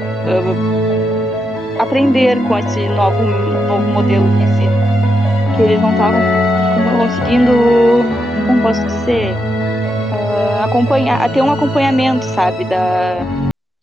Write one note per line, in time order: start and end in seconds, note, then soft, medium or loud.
0.00 0.20 A2 soft
0.00 1.95 A2 soft
0.00 0.46 A3 soft
0.00 1.95 A3 soft
0.00 0.68 E4 soft
0.00 1.11 A4 soft
0.00 0.26 B4 soft
0.00 0.02 C#5 soft
0.00 0.37 C#5 soft
0.00 1.32 E5 soft
0.00 1.95 E5 soft
0.00 0.25 E5 soft
0.24 0.59 E3 soft
0.24 1.54 A4 medium
0.24 0.44 A5 soft
0.46 0.80 A3 soft
0.46 0.67 C#6 soft
0.67 1.02 E4 soft
0.67 0.89 A5 soft
0.88 1.24 C#5 soft
0.88 1.10 E5 soft
1.10 1.46 A4 soft
1.10 1.32 C#5 soft
1.32 1.54 E5 soft
1.32 1.68 E5 soft
1.54 2.00 E4 soft
1.54 1.90 A4 soft
1.54 1.76 A5 soft
1.76 1.98 C#5 soft
1.76 1.99 C#6 soft
1.98 3.72 G#2 soft
1.98 5.48 G#2 soft
1.98 5.48 B3 soft
1.98 2.90 F4 medium
1.98 2.20 C#5 soft
1.98 5.44 F5 soft
2.20 2.57 B3 soft
2.20 2.43 F5 soft
2.42 2.79 F4 soft
2.42 2.65 G#5 soft
2.65 3.01 C#5 soft
2.65 2.88 B5 soft
2.87 4.62 G#4 medium
2.87 3.24 B4 soft
2.87 3.10 G#5 soft
3.10 3.32 F5 soft
3.10 3.46 F5 soft
3.31 3.67 B4 soft
3.31 3.54 C#5 soft
3.54 3.89 C#5 soft
3.54 3.76 F5 soft
3.76 4.11 G#3 soft
3.76 3.96 G#5 soft
3.97 4.32 B3 soft
3.97 4.19 B5 soft
4.18 4.53 F4 soft
4.18 4.40 G#5 soft
4.40 4.75 C#5 soft
4.40 4.61 F5 soft
4.61 4.96 B4 soft
4.61 4.83 C#5 soft
4.82 5.17 F5 soft
4.82 5.05 F5 soft
5.03 5.38 B4 soft
5.03 5.26 G#5 soft
5.25 5.47 C#5 soft
5.25 5.48 B5 soft
5.46 7.17 F#2 medium
5.46 7.22 F#2 medium
5.46 8.07 A3 soft
5.46 5.67 C#5 soft
5.46 6.80 E5 medium
5.46 8.07 F#5 soft
5.68 6.04 A3 soft
5.68 5.91 E5 soft
5.90 6.26 F#4 soft
5.90 6.13 F#5 soft
6.12 6.48 C#5 soft
6.12 6.34 A5 soft
6.34 6.69 A4 soft
6.34 6.56 F#5 soft
6.56 6.78 E5 soft
6.56 6.91 F#5 soft
6.78 7.13 A4 soft
6.78 7.00 C#5 soft
6.78 7.23 C#5 medium
6.98 7.21 C#5 soft
6.98 7.21 E5 soft
7.20 8.08 D2 soft
7.20 8.09 D2 soft
7.20 9.10 B4 medium
7.20 7.41 D5 soft
7.41 7.79 A3 soft
7.41 7.65 F#5 soft
7.66 8.02 F#4 soft
7.66 7.88 A5 soft
7.87 8.11 D5 soft
7.87 8.10 B5 soft
8.11 9.07 E2 soft
8.11 9.10 E2 soft
8.11 9.10 G#3 soft
8.11 8.33 D5 soft
8.11 12.95 E5 soft
8.35 8.75 G#3 soft
8.35 8.59 E5 soft
8.60 9.00 E4 soft
8.60 8.85 G#5 soft
8.84 9.10 D5 soft
8.84 9.10 B5 soft
9.10 12.91 A2 soft
9.10 11.08 A2 soft
9.10 12.95 A3 soft
9.10 10.11 B4 medium
9.10 9.34 C#5 soft
9.34 9.76 A3 soft
9.34 9.60 E5 soft
9.60 10.01 E4 soft
9.60 9.85 A5 soft
9.85 10.25 C#5 soft
9.85 10.11 C#6 soft
10.09 12.14 A4 soft
10.09 10.51 A4 soft
10.09 11.08 E6 soft
10.36 10.76 E5 soft
10.61 11.02 A4 soft
10.87 11.28 C#5 soft
11.12 11.54 E3 soft
11.12 12.15 F#6 soft
11.39 11.80 A3 soft
11.64 12.04 E4 soft
11.89 12.30 C#5 soft
12.14 12.56 A4 soft
12.14 13.17 E6 soft
12.41 12.82 E5 soft
12.67 13.08 A4 soft
12.92 13.17 C#5 soft
13.17 13.51 F#1 soft
13.17 13.51 F#2 soft
13.17 13.51 C#4 soft
13.17 13.51 A4 soft
13.17 13.51 F#5 soft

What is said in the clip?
uh, aprender com esse novo, novo modelo de ensino. Que eles não estavam conseguindo, como posso dizer, uh, acompanhar, ter um acompanhamento, sabe, da,